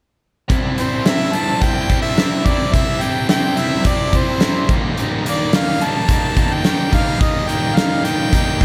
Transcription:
0.50 C3 G3 C4 E4, kick, closed hi-hat
0.78 C3 G3 C4 E4 C5, closed hi-hat
1.06 C3 G3 C4 E4 E5, snare, closed hi-hat
1.33 C3 G3 C4 E4 A5, closed hi-hat
1.61 C3 G3 C4 E4 G5, kick, closed hi-hat
1.89 C3 G3 C4 E4, kick, closed hi-hat
2.02 E5
2.17 C3 G3 C4 E4, snare, closed hi-hat
2.46 C3 G3 C4 E4 D5, kick, closed hi-hat
2.73 C3 G3 C4 E4 E5, kick, closed hi-hat
3.01 C3 G3 C4 E4 G5, closed hi-hat
3.29 C3 G3 C4 E4 G5, snare, closed hi-hat
3.57 C3 G3 C4 E4 E5, closed hi-hat
3.85 C3 G3 C4 E4 D5, kick, closed hi-hat
4.13 C3 G3 C4 E4, kick, closed hi-hat
4.17 C5
4.40 C3 G3 C4 E4, snare, closed hi-hat
4.69 D#3 G3 A#3 D#4, kick, closed hi-hat
4.97 D#3 G3 A#3 D#4, closed hi-hat
5.24 D#3 G3 A#3 D#4, closed hi-hat
5.29 D5
5.52 D#3 G3 A#3 D#4, snare, closed hi-hat
5.56 F5
5.80 D#3 G3 A#3 D#4, closed hi-hat
5.85 A5
6.08 D#3 G3 A#3 D#4, kick, closed hi-hat
6.36 D#3 G3 A#3 D#4, kick, closed hi-hat
6.54 G5
6.64 D#3 G3 A#3 D#4, snare, closed hi-hat
6.93 D#3 G3 A#3 D#4 F5, kick, closed hi-hat
7.21 D#3 G3 A#3 D#4 D#5, kick, closed hi-hat
7.48 D#3 G3 A#3 D#4 G5, closed hi-hat
7.76 D#3 G3 A#3 D#4 F5, snare, closed hi-hat
8.05 D#3 G3 A#3 D#4 G5, closed hi-hat
8.33 D#3 G3 A#3 D#4, kick, closed hi-hat
8.61 D#3 G3, kick

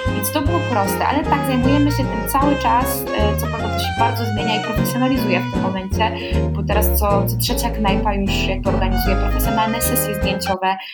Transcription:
Already playing: C5
0.05 G2 F3 C4 D#4 G#4
0.45 G#2 F3 C4 D#4 G#4 C5
0.72 A#4
0.84 F2 F3 C4 D#4 G#4
1.10 C4 D#4 G#4
1.23 D#2 D#3 F#3 C#4 D#4 G#4 A#4
1.51 C5
1.61 A#1 D#3 F#3 C#4 D#4 A#4 C5
1.89 A#4
2.00 G#1 D#3 F#3 C4 D#4 G#4 A#4
2.40 C2 D#3 F#3 C4 D#4 G#4 C5
2.66 C4 D#4 G#4
2.79 C#2 C#3 G#3 C4 F4 G#4 C#5
3.05 C4 F4 G#4 C#5, muted upright bass stroke
3.18 D#2 C#3 G#3 C4 F4 G#4
3.45 D#5
3.58 F2 C#3 G#3 C4 F4 G#4 F5
3.84 G5
3.97 G#2 C#3 G#3 C4 F4 G#4
4.17 F5
4.24 F#5
4.36 C3 F#3 A#3 D#4 A#4 F#5
4.63 A#3 D#4 A#4 D#5
4.76 C3 C#3 F#3 A#3 D#4 A#4 C5
5.14 B2 D#3 F#3 A3 B3 D#4 F#4 A4 B4
5.54 G#2 B2 D#3 F#3 A3 B3 D#4 F#4 A4
5.78 muted upright bass stroke
5.91 F2 F3 G#3
5.96 C#4 F4 A#4
6.19 C#4 F4 A#4
6.31 D#2 F3 G#3 C#4 F4 A#4
6.70 C#2 F3 G#3 C#4 F4 A#4
7.08 A#1 F3 G#3 C#4 F4 A#4
7.48 A1 C#3 E3 G3 A3 C#4 E4 G4 A4
7.73 A3 C#4 G4
7.86 G1 C#3 E3 G3 A3 C#4 E4 G4 A4
8.26 E1 C#3 E3 G3 A3 C#4 E4 G4 A4
8.65 F#1 C#3 E3 G3 A3 C#4 E4 G4 A4
8.92 F#5
9.04 G#1 D#3 G3 C4 D#4 G#4 F5
9.31 C4 D#4 G#4 D#5
9.43 C2 D#3 G3 C4 D#4 G#4 C5 F5
9.68 D#5
9.82 D#2 D#3 G3 C4 D#4 G#4
10.21 F2 D#3 G3 C4 D#4 G#4
10.46 G5

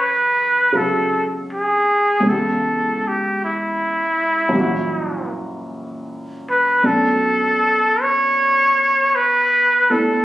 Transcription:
Already playing: F#2 C#3 E3 A3 E4
0.00 B4
0.72 C#3 F#3 F#4
0.77 A4
1.53 G#4
2.20 C#2 C#3
2.26 E3 B3 A4
2.31 G4
3.08 G4
3.44 E4
4.49 F#2 E3
4.55 A#2 G3
4.60 F#4
6.50 B4
6.83 B2 F#3 A3 C#4 D4 A4
8.02 C#5
9.15 B4
9.90 A3 B3 D4 E4 A4

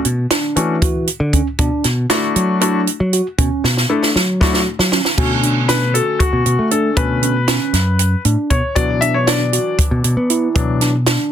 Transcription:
0.05 B2, closed hi-hat
0.31 D4, snare, closed hi-hat
0.56 E3 A3 C#4 D4 F#4, closed hi-hat
0.82 F#4, kick, closed hi-hat
1.07 closed hi-hat
1.20 D3
1.33 C#4, kick, closed hi-hat
1.59 B2 D4, kick, closed hi-hat
1.84 B2, snare, closed hi-hat
2.10 A3 D4 E4 F#4, snare, closed hi-hat
2.36 F#3, closed hi-hat
2.61 A3 D4 E4 F#4, closed hi-hat
2.87 closed hi-hat
3.00 F#3
3.13 F#4, closed hi-hat
3.38 B2 C#4, kick, closed hi-hat
3.64 B2, snare
3.77 snare
3.89 A3 D4 E4 A4
4.03 snare
4.16 F#3, snare
4.41 A3 D4 E4 F#4, kick, snare
4.54 snare
4.79 F#3, snare
4.92 C#4, snare
5.05 snare
5.17 B2 D3 A3 C#4 F#4, kick, crash
5.43 D4, closed hi-hat
5.68 D4 B4, snare, closed hi-hat
5.94 F#4 A4, closed hi-hat
6.19 F#4, kick, closed hi-hat
6.33 B2
6.46 B2, closed hi-hat
6.59 A3
6.71 D4 A4, closed hi-hat
6.96 B2 D3 A3 C#4 B4, kick, closed hi-hat
7.22 C#4, closed hi-hat
7.48 C#4, snare, closed hi-hat
7.73 F#2, snare, closed hi-hat
7.99 closed hi-hat
8.25 A2 D4, closed hi-hat
8.50 B2 C#5, kick, closed hi-hat
8.75 B2 E3 F#3 D4 F#4 D5, kick, closed hi-hat
9.01 D4 E5, closed hi-hat
9.14 C#5
9.27 D4 D5, snare, closed hi-hat
9.53 F#4, closed hi-hat
9.78 kick, closed hi-hat
9.91 B2
10.04 B2, closed hi-hat
10.17 B3
10.30 E4, closed hi-hat
10.55 B2 E3 F#3 D4, kick, closed hi-hat
10.81 D4, snare, closed hi-hat
11.06 D4, snare, closed hi-hat

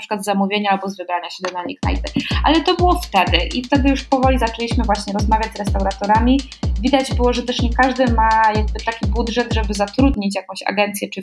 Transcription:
1.83 kick, closed hi-hat
1.96 closed hi-hat
2.07 closed hi-hat
2.20 closed hi-hat
2.31 kick, closed hi-hat
2.55 closed hi-hat
2.68 closed hi-hat
2.79 kick, closed hi-hat
2.92 closed hi-hat
3.03 closed hi-hat
3.16 closed hi-hat
3.27 kick, closed hi-hat
3.40 closed hi-hat
3.51 closed hi-hat
3.64 closed hi-hat
3.75 kick, closed hi-hat
3.88 closed hi-hat
3.99 closed hi-hat
4.12 closed hi-hat
4.23 kick, closed hi-hat
4.47 closed hi-hat
4.60 closed hi-hat
4.71 kick, closed hi-hat
4.84 closed hi-hat
4.95 closed hi-hat
5.08 closed hi-hat
5.19 kick, closed hi-hat
5.32 closed hi-hat
5.43 closed hi-hat
5.56 closed hi-hat
5.67 kick, closed hi-hat
5.80 closed hi-hat
5.91 closed hi-hat
6.04 closed hi-hat
6.15 kick, closed hi-hat
6.39 closed hi-hat
6.52 closed hi-hat
6.63 kick, closed hi-hat
6.76 closed hi-hat
6.87 closed hi-hat
7.00 closed hi-hat
7.11 kick, closed hi-hat
7.24 closed hi-hat
7.35 closed hi-hat
7.48 closed hi-hat
7.59 kick, closed hi-hat
7.72 closed hi-hat
7.83 closed hi-hat
7.96 closed hi-hat
8.07 kick, closed hi-hat
8.31 closed hi-hat
8.44 closed hi-hat
8.55 kick, closed hi-hat
8.68 closed hi-hat
8.79 closed hi-hat
8.92 closed hi-hat
9.03 kick, closed hi-hat
9.16 closed hi-hat
9.27 closed hi-hat
9.40 closed hi-hat
9.51 kick, closed hi-hat
9.64 closed hi-hat
9.75 closed hi-hat
9.88 closed hi-hat
9.99 kick, closed hi-hat

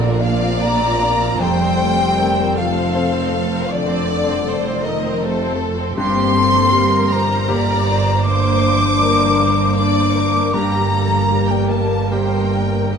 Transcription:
Already playing: A#1 A#2 D3 A#3 C4 D4 F4 A#4 D5
0.00 C4 F4
0.10 D4
0.21 F3 A#3 D4 D5 F5
0.37 C4
0.43 C4 F4
0.61 A#3 D4 A#5
0.81 C4 F4
0.90 C4
1.01 A#3 D4
1.16 D4
1.22 C4 F4
1.39 F1 F2 G3 A3 A4 C5 G5
1.60 C4 C5
1.67 F3
1.78 A3 A4
1.94 G3 C4
1.98 C5
2.18 A3 C4 A4 A#4
2.36 C4 C5
2.45 F4
2.56 F3 A3 A4 F5
2.71 D#4
2.75 C4 C5
2.95 A3 C4 F4 A4 C5
3.13 C4 C5
3.22 C4
3.32 A3 A4
3.47 F4
3.52 C4 C5
3.71 F2 D3 A3 A4 D5
3.89 C4 C5
4.08 A3 A4
4.22 G3
4.27 C4 C5
4.43 A3 A4
4.48 C5
4.64 C4 C5
4.72 F4
4.82 D#3 A3 A4 A#4 D#5
4.98 D#4
5.02 C4 C5
5.21 C3 A3 F4 A4 C5
5.38 C4 C5
5.49 C4
5.57 A3 A4
5.74 C4 F4 C5
5.95 G2 A#3 G4 C6
6.00 G1 C4
6.23 G3
6.36 A4
6.49 F3
6.71 G3 A#3 A#4
6.99 G4
7.09 A#2 G3 C5 A#5
7.25 A3
7.48 G3 A#3 G4 A#4 D5
7.75 A#3
7.86 C5
8.23 G2 A#3 D4 C5 D6
8.51 G3
8.75 F3
9.01 G3 A#3 A#4
9.53 A4
9.77 D4 D5 D6
10.04 A#3
10.15 A#4
10.54 G1 G2 G3 A#3 G4 A#5
10.80 G3
10.91 G3 A4
11.06 F3
11.31 G3 A#4
11.51 G3 G5
11.58 A#4
11.70 A#3 A5
11.85 A4
12.10 G3 A#3 G4 A#4 C5 G5
12.39 A#3
12.51 A#4
12.66 A#4
12.92 G2 D#3 A#3 G4 D#5

